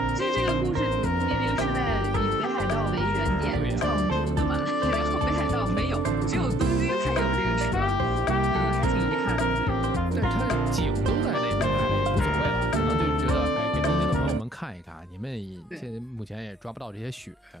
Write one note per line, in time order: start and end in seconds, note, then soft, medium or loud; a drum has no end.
0.00 0.15 A#1 medium
0.00 0.19 A#2 medium
0.00 0.19 D3 medium
0.00 0.17 F3 medium
0.00 0.18 C4 medium
0.00 0.19 D4 medium
0.00 0.19 A#4 medium
0.00 0.20 A#4 medium
0.09 shaker soft
0.18 0.46 F3 medium
0.18 0.46 C4 medium
0.18 0.47 D4 medium
0.18 0.47 A#4 medium
0.18 0.60 C5 loud
0.36 0.68 A#1 medium
0.36 0.47 C5 medium
0.36 shaker soft
0.47 0.75 A#2 medium
0.47 0.75 D3 medium
0.47 0.72 F3 medium
0.47 0.73 C4 medium
0.47 0.74 D4 medium
0.47 0.75 A#4 medium
0.47 snare loud
0.47 shaker medium
0.65 shaker soft
0.74 0.98 A1 medium
0.74 0.91 F3 soft
0.74 0.92 C4 medium
0.74 0.91 D4 medium
0.74 1.17 A#4 medium
0.74 0.90 A#4 medium
0.74 1.06 C5 medium
0.74 kick medium
0.91 1.20 F3 soft
0.91 1.19 C4 soft
0.91 1.18 D4 soft
0.91 1.17 A#4 soft
0.91 shaker medium
1.03 1.26 F2 medium
1.03 1.59 A#4 medium
1.03 kick medium
1.03 shaker medium
1.18 1.48 F3 soft
1.18 1.46 C4 medium
1.18 1.46 D4 soft
1.18 1.45 A#4 medium
1.18 shaker soft
1.31 1.54 A1 medium
1.31 1.47 D5 medium
1.31 kick medium
1.46 1.57 F3 soft
1.46 1.58 C4 soft
1.46 1.58 D4 medium
1.46 1.58 A#4 medium
1.46 shaker soft
1.58 1.82 A#1 medium
1.58 1.86 A#2 medium
1.58 1.86 D3 medium
1.58 1.84 F3 medium
1.58 1.86 C4 medium
1.58 1.86 D4 medium
1.58 2.17 G4 medium
1.58 1.87 A#4 medium
1.58 1.75 C5 medium
1.58 snare loud
1.58 shaker medium
1.75 shaker medium
1.85 2.32 G1 medium
1.85 2.03 F3 medium
1.85 2.03 A#3 medium
1.85 2.02 D4 medium
1.85 2.02 G4 medium
1.85 2.03 A#4 medium
1.85 kick medium
2.03 2.14 F3 soft
2.03 2.14 A#3 soft
2.03 2.15 D4 soft
2.03 2.14 G4 medium
2.03 shaker soft
2.14 2.42 G2 medium
2.14 2.42 D3 medium
2.14 2.41 F3 medium
2.14 2.42 A#3 medium
2.14 2.43 D4 medium
2.14 2.43 G4 medium
2.14 2.45 A4 medium
2.14 2.30 A#4 medium
2.14 kick medium
2.14 shaker medium
2.31 shaker soft
2.42 2.70 F3 medium
2.42 2.70 A#3 medium
2.42 2.71 D4 medium
2.42 2.99 G4 medium
2.42 2.71 G4 medium
2.58 2.91 G1 medium
2.58 2.69 C5 medium
2.58 shaker soft
2.70 2.98 G2 medium
2.70 2.98 D3 medium
2.70 2.97 F3 medium
2.70 2.98 A#3 medium
2.70 2.99 D4 medium
2.70 2.99 G4 medium
2.70 snare loud
2.70 shaker medium
2.87 shaker soft
2.98 3.27 G1 medium
2.98 3.15 F3 soft
2.98 3.15 A#3 medium
2.98 3.14 D4 medium
2.98 3.13 G4 medium
2.98 3.40 A#4 medium
2.98 3.52 A#4 medium
3.14 3.44 F3 soft
3.14 3.42 A#3 soft
3.14 3.42 D4 soft
3.14 3.41 G4 soft
3.14 shaker medium
3.26 3.49 D2 medium
3.26 kick medium
3.26 shaker medium
3.42 3.72 F3 medium
3.42 3.71 A#3 soft
3.42 3.70 D4 medium
3.42 3.69 G4 medium
3.42 shaker soft
3.53 3.77 A#1 medium
3.53 3.70 D5 medium
3.53 kick medium
3.70 3.81 F3 soft
3.70 3.81 A#3 medium
3.70 3.81 D4 soft
3.70 3.82 G4 medium
3.70 shaker medium
3.81 4.05 D2 medium
3.81 4.09 G2 medium
3.81 4.09 D3 medium
3.81 4.08 F3 medium
3.81 4.09 A#3 medium
3.81 4.10 D4 medium
3.81 4.10 G4 medium
3.81 3.97 C5 medium
3.81 4.08 D5 loud
3.81 snare loud
3.81 shaker medium
3.98 shaker medium
4.09 4.56 D2 medium
4.09 4.26 F3 medium
4.09 4.26 C4 medium
4.09 4.26 D4 medium
4.09 4.25 A4 medium
4.09 4.23 C5 medium
4.26 4.37 C4 soft
4.26 4.38 D4 soft
4.26 4.37 A4 medium
4.26 shaker soft
4.37 4.65 D3 medium
4.37 4.63 F3 medium
4.37 4.64 C4 medium
4.37 4.65 D4 medium
4.37 4.53 A4 loud
4.37 4.66 A4 medium
4.37 6.29 D5 loud
4.37 kick loud
4.37 shaker medium
4.54 shaker soft
4.65 4.91 F3 medium
4.65 4.92 C4 medium
4.65 4.93 D4 medium
4.65 4.93 A4 medium
4.82 5.15 D2 medium
4.82 4.93 C5 medium
4.82 shaker medium
4.93 5.21 D3 medium
4.93 5.20 F3 medium
4.93 5.21 C4 medium
4.93 5.21 D4 medium
4.93 5.22 A4 medium
4.93 snare loud
4.93 shaker medium
5.10 shaker soft
5.21 5.44 D2 medium
5.21 5.38 F3 medium
5.21 5.38 C4 medium
5.21 5.38 D4 medium
5.21 5.63 A4 medium
5.21 5.37 A4 medium
5.21 kick medium
5.21 shaker soft
5.38 5.67 C4 soft
5.38 5.66 D4 medium
5.38 5.65 A4 medium
5.38 snare soft
5.38 shaker medium
5.49 5.72 A1 loud
5.49 kick medium
5.49 shaker medium
5.66 5.95 C4 medium
5.66 5.93 D4 medium
5.66 5.92 A4 medium
5.66 shaker soft
5.77 6.00 F1 medium
5.77 5.93 D5 medium
5.77 kick medium
5.77 shaker soft
5.93 6.05 C4 soft
5.93 6.05 D4 medium
5.93 6.04 A4 medium
5.93 shaker soft
6.05 6.28 A1 medium
6.05 6.33 D3 medium
6.05 6.32 F3 medium
6.05 6.33 C4 loud
6.05 6.33 D4 medium
6.05 6.34 A4 medium
6.05 6.21 C5 medium
6.05 snare medium
6.05 shaker medium
6.22 high tom medium
6.22 shaker medium
6.33 6.56 A#1 medium
6.33 6.50 F3 medium
6.33 6.50 C4 medium
6.33 6.50 D4 medium
6.33 6.48 A4 medium
6.33 mid tom medium
6.33 shaker soft
6.49 6.61 C4 soft
6.49 6.61 D4 soft
6.49 6.60 A4 medium
6.49 floor tom medium
6.49 shaker medium
6.60 6.84 C2 medium
6.60 6.88 C3 medium
6.60 6.87 G3 medium
6.60 6.87 A#3 medium
6.60 6.89 E4 medium
6.60 6.89 G4 medium
6.60 6.88 C5 medium
6.60 kick loud
6.60 crash medium
6.60 shaker medium
6.78 shaker soft
6.88 7.05 G3 medium
6.88 7.05 A#3 medium
6.88 7.05 E4 medium
6.88 7.04 G4 medium
6.88 7.15 A#4 medium
6.88 7.19 C5 loud
7.05 7.37 C2 medium
7.05 7.16 A#3 soft
7.05 7.16 E4 soft
7.05 7.16 G4 medium
7.05 shaker soft
7.16 7.33 C3 medium
7.16 7.33 G3 medium
7.16 7.33 A#3 medium
7.16 7.33 E4 medium
7.16 7.32 G4 medium
7.16 7.72 A#4 loud
7.16 7.32 C5 medium
7.16 snare loud
7.16 shaker medium
7.33 7.44 A#3 soft
7.33 7.45 E4 soft
7.33 7.44 G4 medium
7.33 shaker soft
7.44 7.67 A#1 medium
7.44 7.89 G3 medium
7.44 7.89 A#3 medium
7.44 7.89 E4 medium
7.44 7.88 G4 medium
7.61 7.71 D5 medium
7.61 shaker medium
7.72 7.95 G1 medium
7.72 8.24 G4 medium
7.72 kick medium
7.72 shaker medium
7.89 8.00 A#3 soft
7.89 8.01 E4 soft
7.89 8.00 G4 medium
7.89 shaker soft
8.00 8.23 A#1 medium
8.00 8.17 G3 medium
8.00 8.17 A#3 medium
8.00 8.17 E4 medium
8.00 8.15 G4 medium
8.00 8.26 C5 medium
8.00 kick medium
8.16 8.27 A#3 soft
8.16 8.27 E4 soft
8.16 8.28 G4 medium
8.16 shaker soft
8.27 8.50 C2 medium
8.27 8.55 C3 medium
8.27 8.53 G3 medium
8.27 8.55 A#3 medium
8.27 8.56 E4 medium
8.27 8.85 G4 medium
8.27 8.56 G4 medium
8.27 snare loud
8.27 shaker medium
8.44 shaker medium
8.55 8.83 C2 medium
8.55 8.83 G3 medium
8.55 8.83 A#3 medium
8.55 8.84 E4 medium
8.55 8.84 G4 medium
8.55 8.71 A4 medium
8.73 shaker medium
8.83 9.06 A#1 loud
8.83 9.11 A#2 medium
8.83 9.11 D3 medium
8.83 9.09 F3 medium
8.83 9.10 C4 medium
8.83 9.11 D4 medium
8.83 9.09 A#4 medium
8.83 9.39 A#4 medium
8.83 9.12 A#4 medium
8.83 kick loud
8.83 shaker medium
9.00 shaker soft
9.10 9.27 F3 medium
9.10 9.28 C4 medium
9.10 9.28 D4 medium
9.10 9.39 A4 medium
9.10 9.26 A#4 medium
9.27 9.59 A#1 medium
9.27 9.39 F3 soft
9.27 9.39 C4 soft
9.27 9.39 D4 soft
9.27 9.39 A#4 soft
9.27 shaker soft
9.38 9.56 A#2 medium
9.38 9.56 D3 medium
9.38 9.56 F3 medium
9.38 9.56 C4 medium
9.38 9.56 D4 medium
9.38 9.55 A#4 medium
9.38 9.70 A#4 loud
9.38 9.54 A#4 medium
9.38 snare loud
9.38 shaker medium
9.56 9.65 F3 medium
9.56 9.67 C4 medium
9.56 9.67 D4 medium
9.56 9.67 A#4 medium
9.56 shaker soft
9.66 9.89 A1 medium
9.66 10.11 F3 medium
9.66 10.12 C4 medium
9.66 10.11 D4 medium
9.66 9.95 G4 medium
9.66 10.10 A#4 medium
9.66 kick medium
9.83 9.94 C5 medium
9.83 shaker medium
9.94 10.17 F2 medium
9.94 10.08 F4 medium
9.94 kick medium
9.94 shaker medium
10.11 10.20 F3 medium
10.11 10.22 C4 medium
10.11 10.23 D4 medium
10.11 10.22 A#4 medium
10.11 shaker soft
10.22 10.45 A1 medium
10.22 10.39 F3 medium
10.22 10.39 C4 medium
10.22 10.39 D4 medium
10.22 10.75 F4 medium
10.22 10.51 A#4 medium
10.22 10.38 A#4 medium
10.22 kick medium
10.39 10.51 F3 soft
10.39 10.51 C4 medium
10.39 10.51 D4 soft
10.39 10.50 A#4 medium
10.39 shaker medium
10.50 10.73 A#1 loud
10.50 10.78 A#2 medium
10.50 10.79 D3 medium
10.50 10.77 F3 medium
10.50 10.79 C4 medium
10.50 10.79 D4 medium
10.50 10.66 A4 medium
10.50 10.79 A#4 loud
10.50 snare loud
10.50 shaker medium
10.66 shaker medium
10.78 11.24 G1 medium
10.78 11.06 F3 medium
10.78 11.06 A#3 medium
10.78 11.07 D4 medium
10.78 11.07 G4 medium
10.78 10.94 A#4 medium
10.78 kick medium
10.95 shaker soft
11.06 11.34 G2 medium
11.06 11.34 D3 medium
11.06 11.33 F3 medium
11.06 11.34 A#3 medium
11.06 11.35 D4 medium
11.06 11.35 G4 loud
11.06 11.32 C5 loud
11.06 kick loud
11.06 shaker medium
11.22 shaker soft
11.34 11.50 F3 medium
11.34 11.51 A#3 medium
11.34 11.50 D4 medium
11.34 11.49 G4 medium
11.34 11.60 A#4 medium
11.34 11.60 D5 loud
11.50 11.82 G1 medium
11.50 11.61 F3 soft
11.50 11.62 A#3 soft
11.50 11.62 D4 soft
11.50 11.61 G4 soft
11.50 shaker soft
11.61 11.78 G2 medium
11.61 11.79 D3 medium
11.61 11.79 F3 medium
11.61 11.79 A#3 medium
11.61 11.78 D4 medium
11.61 11.77 G4 medium
11.61 12.21 C5 loud
11.61 11.77 D5 medium
11.61 snare loud
11.61 shaker medium
11.78 11.88 F3 soft
11.78 11.89 A#3 medium
11.78 11.90 D4 soft
11.78 11.89 G4 medium
11.78 shaker soft
11.89 12.19 G1 loud
11.89 12.34 F3 medium
11.89 12.34 A#3 medium
11.89 12.34 D4 medium
11.89 12.33 G4 medium
12.06 12.17 F5 medium
12.06 shaker medium
12.17 12.40 D2 medium
12.17 12.74 A#4 medium
12.17 kick loud
12.17 shaker medium
12.34 12.44 F3 medium
12.34 12.45 A#3 medium
12.34 12.46 D4 medium
12.34 12.45 G4 medium
12.34 shaker soft
12.45 12.68 A#1 medium
12.45 12.62 F3 medium
12.45 12.62 A#3 medium
12.45 12.61 D4 medium
12.45 12.60 G4 medium
12.45 12.71 D5 medium
12.45 kick medium
12.61 12.72 F3 soft
12.61 12.72 A#3 medium
12.61 12.73 D4 soft
12.61 12.73 G4 medium
12.61 shaker soft
12.73 12.96 D2 medium
12.73 13.01 G2 medium
12.73 13.01 D3 medium
12.73 12.99 F3 medium
12.73 13.01 A#3 medium
12.73 13.01 D4 medium
12.73 13.02 G4 medium
12.73 13.32 A4 medium
12.73 snare loud
12.73 shaker medium
12.90 shaker medium
13.00 13.46 D2 medium
13.00 13.17 F3 medium
13.00 13.18 C4 medium
13.00 13.17 D4 medium
13.00 13.16 A4 medium
13.17 13.28 C4 soft
13.17 13.29 D4 soft
13.17 13.28 A4 soft
13.17 shaker medium
13.28 13.56 D3 medium
13.28 13.55 F3 medium
13.28 13.56 C4 medium
13.28 13.57 D4 medium
13.28 13.57 A4 medium
13.28 13.55 C5 medium
13.28 13.85 D5 loud
13.28 kick loud
13.28 shaker medium
13.46 shaker soft
13.56 13.73 F3 medium
13.56 13.74 C4 medium
13.56 13.73 D4 medium
13.56 13.83 A4 medium
13.56 13.72 A4 medium
13.73 14.05 D2 medium
13.73 13.84 C4 soft
13.73 13.84 D4 soft
13.73 13.84 A4 soft
13.73 shaker medium
13.84 14.01 D3 medium
13.84 14.01 F3 medium
13.84 14.01 C4 medium
13.84 14.01 D4 medium
13.84 13.99 A4 medium
13.84 14.00 C5 medium
13.84 14.11 D5 loud
13.84 snare loud
13.84 shaker medium
14.01 14.12 C4 soft
14.01 14.13 D4 soft
14.01 14.12 A4 medium
14.01 shaker soft
14.12 14.35 D2 medium
14.12 14.41 F3 medium
14.12 14.41 C4 medium
14.12 14.41 D4 medium
14.12 14.41 A4 medium
14.12 14.26 A#4 medium
14.12 kick medium
14.12 shaker soft
14.28 14.39 D5 medium
14.28 snare soft
14.28 shaker medium